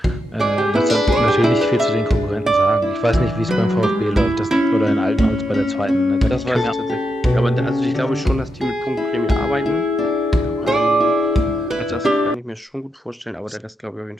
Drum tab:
BD |o--o--o--o--|o--o--o--o--|o--o--o--o--|